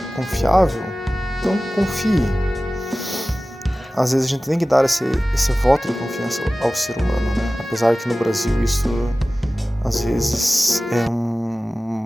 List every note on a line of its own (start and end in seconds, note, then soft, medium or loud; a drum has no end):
0.00 0.16 G#4 medium
0.20 0.36 G#4 medium
0.31 0.65 G#1 medium
0.31 1.37 F#3 medium
0.31 1.37 A#3 medium
0.31 0.41 G#4 medium
0.31 1.38 F5 medium
0.31 kick medium
0.31 snare soft
0.31 shaker medium
0.40 1.41 A#4 medium
0.57 4.37 F#4 medium
0.69 closed hi-hat medium
1.07 1.40 F1 medium
1.07 kick medium
1.07 shaker soft
1.42 2.15 F#3 medium
1.42 2.15 A#3 medium
1.42 2.17 G#4 medium
1.42 2.16 F5 medium
1.42 snare medium
1.42 closed hi-hat medium
1.81 2.13 F1 medium
1.81 shaker medium
2.16 2.50 F#1 loud
2.16 3.22 F#3 medium
2.16 3.22 A#3 medium
2.16 3.23 G#4 medium
2.16 3.23 F5 medium
2.16 kick medium
2.16 closed hi-hat medium
2.55 2.75 F1 medium
2.55 closed hi-hat soft
2.55 shaker medium
2.91 snare loud
2.91 closed hi-hat medium
3.28 kick medium
3.28 shaker soft
3.65 kick loud
3.65 crash medium
4.78 5.03 F4 medium
5.01 5.18 F#4 medium
5.13 5.66 F#1 medium
5.13 5.78 A#4 loud
5.13 kick loud
5.13 closed hi-hat medium
5.51 closed hi-hat medium
5.51 shaker medium
5.76 6.52 C#5 loud
5.87 6.42 F#3 medium
5.87 6.42 A#3 medium
5.87 6.43 F4 medium
5.87 6.43 G#4 medium
5.87 snare loud
5.87 closed hi-hat medium
6.25 snare soft
6.25 shaker soft
6.47 6.95 D#5 loud
6.47 kick medium
6.61 closed hi-hat loud
6.95 7.27 F#3 medium
6.95 7.27 A#3 medium
6.95 7.03 D#5 medium
6.95 closed hi-hat soft
6.95 shaker soft
6.99 7.51 A#1 medium
6.99 7.27 F4 medium
6.99 7.28 A#4 medium
6.99 7.78 C#5 loud
6.99 kick medium
7.35 snare medium
7.35 closed hi-hat medium
7.73 8.14 A#4 medium
7.73 shaker medium
8.09 8.64 F#3 medium
8.09 8.65 A#3 medium
8.09 8.65 F4 medium
8.09 8.85 G#4 medium
8.09 8.66 A#4 medium
8.09 closed hi-hat medium
8.47 9.39 F#1 loud
8.47 closed hi-hat medium
8.47 shaker medium
8.84 snare loud
8.84 closed hi-hat medium
9.21 kick medium
9.21 shaker medium
9.43 10.09 G#1 medium
9.43 kick medium
9.58 closed hi-hat medium
9.94 10.23 F#3 medium
9.94 10.23 A#3 medium
9.94 10.23 F4 medium
9.94 10.24 G#4 medium
9.94 closed hi-hat soft
9.94 shaker soft
10.18 10.31 C#2 medium
10.32 snare loud
10.32 closed hi-hat medium
10.68 10.97 F#3 medium
10.68 10.97 A#3 medium
10.68 10.98 F4 medium
10.68 10.95 F4 medium
10.68 10.98 A#4 medium
10.68 snare soft
10.68 shaker medium
10.93 11.07 F#4 medium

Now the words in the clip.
confiável, então confie. Às vezes a gente tem que dar esse, esse voto de confiança ao, ao ser humano, né? Apesar que no Brasil isso às vezes é um,